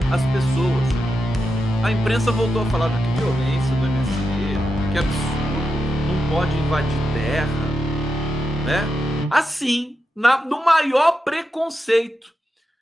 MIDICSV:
0, 0, Header, 1, 4, 480
1, 0, Start_track
1, 0, Tempo, 902256
1, 718, Time_signature, 4, 2, 24, 8
1, 2169, Tempo, 937500
1, 5383, End_track
2, 0, Start_track
2, 0, Title_t, "Distorted electric guitar"
2, 0, Program_c, 0, 30
2, 10, Note_on_c, 0, 48, 102
2, 474, Note_off_c, 0, 48, 0
2, 483, Note_on_c, 0, 46, 85
2, 712, Note_off_c, 0, 46, 0
2, 719, Note_on_c, 0, 45, 106
2, 1431, Note_off_c, 0, 45, 0
2, 1439, Note_on_c, 0, 46, 100
2, 1688, Note_off_c, 0, 46, 0
2, 1688, Note_on_c, 0, 48, 110
2, 2170, Note_off_c, 0, 48, 0
2, 2170, Note_on_c, 0, 43, 91
2, 2633, Note_off_c, 0, 43, 0
2, 2635, Note_on_c, 0, 38, 86
2, 2644, Note_on_c, 0, 45, 106
2, 2654, Note_on_c, 0, 50, 100
2, 4784, Note_off_c, 0, 38, 0
2, 4793, Note_off_c, 0, 45, 0
2, 4803, Note_off_c, 0, 50, 0
2, 5383, End_track
3, 0, Start_track
3, 0, Title_t, "Fingered electric bass"
3, 0, Program_c, 1, 33
3, 8, Note_on_c, 1, 36, 92
3, 459, Note_off_c, 1, 36, 0
3, 484, Note_on_c, 1, 34, 81
3, 704, Note_off_c, 1, 34, 0
3, 717, Note_on_c, 1, 33, 91
3, 1416, Note_off_c, 1, 33, 0
3, 1438, Note_on_c, 1, 34, 96
3, 1663, Note_off_c, 1, 34, 0
3, 1686, Note_on_c, 1, 36, 87
3, 2151, Note_off_c, 1, 36, 0
3, 2166, Note_on_c, 1, 31, 92
3, 2624, Note_off_c, 1, 31, 0
3, 2650, Note_on_c, 1, 26, 96
3, 4778, Note_off_c, 1, 26, 0
3, 5383, End_track
4, 0, Start_track
4, 0, Title_t, "Drums"
4, 9, Note_on_c, 9, 36, 103
4, 62, Note_off_c, 9, 36, 0
4, 250, Note_on_c, 9, 46, 54
4, 303, Note_off_c, 9, 46, 0
4, 481, Note_on_c, 9, 36, 112
4, 535, Note_off_c, 9, 36, 0
4, 716, Note_on_c, 9, 46, 62
4, 717, Note_on_c, 9, 36, 108
4, 769, Note_off_c, 9, 46, 0
4, 771, Note_off_c, 9, 36, 0
4, 1194, Note_on_c, 9, 46, 58
4, 1247, Note_off_c, 9, 46, 0
4, 1437, Note_on_c, 9, 36, 88
4, 1490, Note_off_c, 9, 36, 0
4, 1682, Note_on_c, 9, 46, 53
4, 1694, Note_on_c, 9, 38, 109
4, 1735, Note_off_c, 9, 46, 0
4, 1747, Note_off_c, 9, 38, 0
4, 2185, Note_on_c, 9, 38, 53
4, 2236, Note_off_c, 9, 38, 0
4, 2411, Note_on_c, 9, 45, 82
4, 2463, Note_off_c, 9, 45, 0
4, 2528, Note_on_c, 9, 43, 78
4, 2579, Note_off_c, 9, 43, 0
4, 2646, Note_on_c, 9, 49, 92
4, 2648, Note_on_c, 9, 36, 106
4, 2697, Note_off_c, 9, 49, 0
4, 2699, Note_off_c, 9, 36, 0
4, 5383, End_track
0, 0, End_of_file